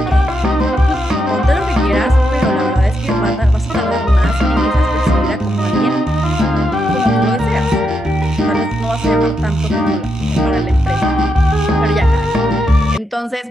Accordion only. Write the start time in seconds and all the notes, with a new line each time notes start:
0.43 C4 D#4 G4
1.10 C4 D#4 G4
1.77 C4 D#4 G4
2.42 C4 D#4 G4
3.08 A#3 D4 F4
3.74 A#3 D4 F4
4.40 C4 D#4 G4
5.07 C4 D#4 F4
5.73 C4 D#4 G#4
6.39 C4 D#4 G#4
7.06 A#3 D4 G4
7.72 A#3 D4 G4
8.38 A#3 D#4 G4
9.04 A#3 D#4 A#4
9.70 A#3 D#4 G4
10.36 A#3 D#4 G4
11.02 C4 D#4 G#4
11.68 C4 D#4 G#4
12.34 A#3 D4 G4